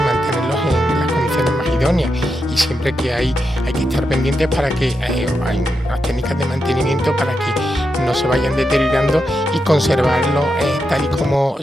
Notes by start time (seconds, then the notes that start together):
Already playing: F#4 A4
0.13 F#2 D3 D4, high conga, maracas
0.32 C#4 E4, high bongo, high conga, high timbale, claves, maracas
0.51 A2 A3 E4 G#4, high bongo, high conga, high timbale, maracas
0.70 E2 F#4 A4, high bongo, low bongo, high conga, low timbale, maracas
0.89 D3 D4, high conga, high timbale, maracas
1.08 B2 B3 F#4 A#4, high bongo, high conga, high timbale, claves, maracas
1.27 D3 D4 G#4 B4, high bongo, high conga, high timbale, maracas
1.47 high bongo, high conga, low timbale, maracas
1.65 B1 E3 E4, high timbale, claves, maracas
1.85 high bongo, high conga, maracas
2.04 B2 B3, high bongo, high conga, high timbale
2.22 D#2, high bongo, low bongo, high conga, high timbale, low timbale, claves, maracas
2.42 D#3 D#4, high bongo, maracas
2.60 high bongo, high conga, high timbale, claves, maracas
2.79 D3 D4, high bongo, high conga
2.98 high bongo, high conga, high timbale, low timbale, maracas
3.17 A#1 D#3 D#4, high conga, maracas
3.36 high bongo, high conga, high timbale, claves, maracas
3.56 A#2 A#3, high bongo, high conga, high timbale
3.74 C2, high bongo, low bongo, high conga, low timbale, maracas
3.94 D#3 D#4, high bongo, high conga, high timbale, maracas
4.13 A#2 A#3, high bongo, high conga, high timbale, claves, maracas
4.32 D#3 D#4, high bongo, high conga, high timbale, maracas
4.51 high bongo, high conga, low timbale, maracas
4.70 B1 F#3 F#4, high bongo, high timbale, claves, maracas
4.90 high conga, maracas
5.08 B2 B3, low bongo, high conga, high timbale
5.22 low bongo
5.27 A#1, high conga, high timbale, claves, maracas
5.35 low bongo
5.46 F3 F4, low timbale, maracas
5.60 low bongo
5.66 high bongo, high conga, high timbale, claves, maracas
5.84 F3 F4, high bongo, high conga
6.04 high bongo, high conga, high timbale, low timbale, maracas
6.22 F2 A#3 A#4, high conga, maracas
6.41 high bongo, high conga, high timbale, claves, maracas
6.61 F3 F4 G4, high bongo, high conga, high timbale
6.80 G2 A4, high bongo, low bongo, high conga, low timbale, maracas
6.99 B3 A#4 B4, high bongo, high conga, high timbale, maracas
7.18 B2 B3 B4, high bongo, high conga, high timbale, claves, maracas
7.37 G#4, high bongo, high conga, high timbale
7.56 D3 D4 G4, high bongo, high conga, low timbale, maracas
7.75 D2 F#4, high timbale, claves, maracas
7.94 B3 F4 B4, high bongo, high conga, maracas
8.13 D2 F3 F4 G#4, high bongo, high conga, high timbale
8.32 C2 B4, high bongo, low bongo, high conga, high timbale, low timbale, claves, maracas
8.51 C4 C5 D5, high bongo, maracas
8.70 D#5, high bongo, high conga, high timbale, claves, maracas
8.89 G3 G4, high bongo, high conga
9.08 C5, high bongo, high conga, high timbale, low timbale, maracas
9.27 G2 C4 A4 C5, high conga, maracas
9.46 A#4, high bongo, high conga, high timbale, claves, maracas
9.65 G3 D4 G4, high bongo, high conga, high timbale
9.84 F2 G4, high bongo, low bongo, high conga, low timbale, maracas
10.04 C4 A#4 C5, high bongo, high conga, high timbale, maracas
10.22 C3 C4 G#4, high bongo, high conga, high timbale, claves, maracas
10.42 A#4, high bongo, high conga, high timbale
10.61 D#3 D#4 D5, high bongo, high conga, low timbale, maracas
10.79 E2 G#4, high timbale, claves, maracas
10.98 B3 B4, high bongo, high conga, maracas
11.11 high conga
11.17 E2 E3 E4, high bongo, high timbale, maracas
11.24 low conga